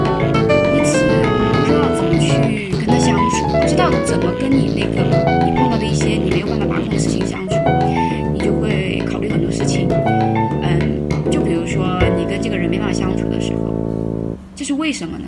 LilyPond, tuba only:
\new Staff \with { instrumentName = "Tuba" } { \clef bass \time 4/4 \key a \major \tempo 4 = 200 a,,4. fis,,4. b,,4~ | b,,4. e,4 b,,8 a,,4~ | a,,8 r4 e,4. d,4~ | d,4. a,,4 gis,,8 a,,4~ |
a,,4. e,4. d,4~ | d,4. d,4 b,,8 a,,4~ | a,,8 r4 e,4. d,4~ | d,4. a,,4. a,,4~ |
a,,4. a,4. d,4~ | d,4. d,4 b,,8 a,,4 | a,,1~ | a,,1 | }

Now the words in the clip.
一直不知道怎么去跟他相处，不知道怎么跟你那个你碰到的一些你没有办法把控的事情相处，你就会考虑很多事情。嗯，就比如说你跟这个人没办法相处的时候，这是为什么呢？